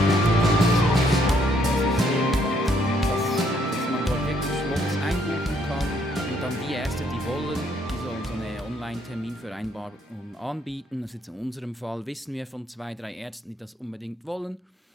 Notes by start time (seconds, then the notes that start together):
Already playing: G2 D3 F3 G3 A#3 F4 A4 D5 F5 G5 A5
0.08 snare, tambourine
0.25 A1 G3 G4, tambourine
0.30 D3
0.43 snare, tambourine
0.60 A#1 G2 D3 G3 A4, snare, tambourine
0.79 tambourine
0.94 C2 G2 D3 G3, snare, tambourine
1.12 snare, tambourine
1.29 C2 C3 E3 G3 A#3 C4 D4 A#4 D5 E5 D6, kick, closed hi-hat
1.63 C3 G3 C4 A#4, closed hi-hat
1.83 E3 A#3 D4
1.98 C3 E3 G3 A#3 C4 D4 G4 C5, snare, closed hi-hat
2.15 G3 C4
2.33 C3 E3 A#3 D4 G4, muted distorted electric guitar stroke, kick, closed hi-hat
2.49 E3 G3 A#3 C4 D4
2.68 G2 C3 E3 A#3 D4 D5, kick, closed hi-hat
2.86 E3 G3 A#3 C4 D4
3.02 C3 E3 A#3 D4 G4, kick, closed hi-hat
3.20 E3 A#3 C4 D4
3.24 G3
3.37 C3 E3 G3 A#3 C4 D4 A4 E5, snare, closed hi-hat
3.56 G3 C4
3.72 C3 E3 G3 A#3 D4 G4, closed hi-hat
3.76 C4
3.89 E3 G3 A#3 C4 D4
4.06 G1 G2 D3 F3 G3 A#3 D4 G4 D5 F5 G5, kick, closed hi-hat
4.41 G2 D3 G3 A#4 G5, closed hi-hat
4.60 F3 A#3 D4
4.76 G2 D3 F3 G3 A#3 D4 G4, snare, closed hi-hat
4.93 D3 G3
5.11 D3 F3 A#3 D4 G4 F5, muted distorted electric guitar stroke, kick, closed hi-hat
5.28 D3 F3 G3 A#3 D4
5.46 D2 D3 F3 A#3 D4 D5 G5, kick, closed hi-hat
5.63 D3 F3 G3 A#3 D4
5.80 D3 F3 A#3 D4 G4, kick, closed hi-hat
5.98 D3 F3 G3 A#3 D4
6.15 G2 D3 F3 G3 A#3 D4 A4 F5, snare, closed hi-hat
6.32 D3 G3
6.50 G2 D3 F3 G3 A#3 D4 G4, closed hi-hat
6.67 D3 F3 G3 A#3 D4
6.85 F1 F2 C3 D#3 A3 D#4 A4 C5, kick, closed hi-hat
6.89 F3
7.20 F2 C3 A4, closed hi-hat
7.24 F3
7.38 D#3 A3 D#4
7.54 F2 C3 D#3 A3 D#4 F4 D5, snare, closed hi-hat
7.59 F3
7.73 C3 F3
7.89 C3 D#3 A3 D#4 F4, muted distorted electric guitar stroke, kick, closed hi-hat
8.08 C3 D#3 F3 A3 D#4
8.24 C2 C3 D#3 A3 C5 D#5, kick, closed hi-hat
8.28 D#4
8.43 C3 D#3 F3 A3 D#4
8.59 C3 D#3 A3 D#4 G4, kick, closed hi-hat
8.77 C3 D#3 F3 A3 D#4
8.94 F2 C3 D#3 A3 D#4 A4 F5, snare, closed hi-hat
8.98 F3
9.13 C3 F3
9.29 F2 C3 D#3 A3 D#4 G4, closed hi-hat
9.33 F3
9.47 C3 D#3 F3 A3 D#4
9.64 D#2 D#3 F3 A#3 C4 D#4 G4 C5 G5 C6, kick, closed hi-hat
9.99 D#3 A#3 D#4 A#4, closed hi-hat
10.18 C4 D#4 G4
10.33 D#3 F3 A#3 C4 D#4 G4, snare, closed hi-hat
10.38 D#4
10.52 A#3 D#4
10.69 F3 C4 D#4 G4, muted distorted electric guitar stroke, kick, closed hi-hat
10.87 A#3 C4 D#4 G4
11.03 G2 D3 F3 A#3 F4 A4 D5 F5 G5 A5, kick, closed hi-hat
11.08 G3
11.21 D3 F3 G3 A#3 F4 A4
11.39 A#2 F3 A#3 F4 G4 A4, kick, closed hi-hat
11.55 F3 G3 A#3 F4 A4
11.60 D3
11.73 G2 A2 D3 F3 A#3 F4 A4, snare, closed hi-hat
11.77 G3
11.91 D3 G3
12.08 G2 D3 F3 G3 A#3 F4 G4 A4, closed hi-hat
12.25 F3 G3 A#3 F4 A4
12.29 D3